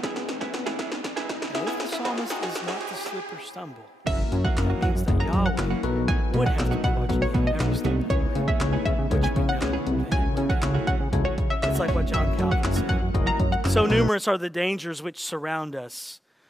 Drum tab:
CC |----------------|----------------|x---------------|----------------|
HH |x-x-x-x-x-x-x-x-|x-xxx-x---------|x-x-x-x-x-x-x-x-|x-x-x-x-x-x-x-x-|
CP |----------------|----------------|----x-------x---|----x-------x---|
SD |oooooooooooooooo|oooooo--o-------|----o-------o---|----o-------o---|
BD |o--o--o-o-o-----|o--o----o-------|o--o--o-o-o-----|o--o--o-o-o-----|

CC |----------------|----------------|----------------|
HH |x-x-x-x-x-x-x-x-|x-xxx-x-x-x-x-o-|x-x-x-x-x-x-x-x-|
CP |----x-------x---|----x-------x---|----x-------x---|
SD |----o-------o---|----o-------o---|----o-------o---|
BD |o--o--o-o-o-----|o--o--o-o-o---o-|o--o--o-o-o-----|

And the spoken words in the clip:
And if the psalmist is not to slip or stumble, that means that Yahweh would have to be watching him every step of the way, which we know that he would be. It's like what John Calvin said So numerous are the dangers which surround us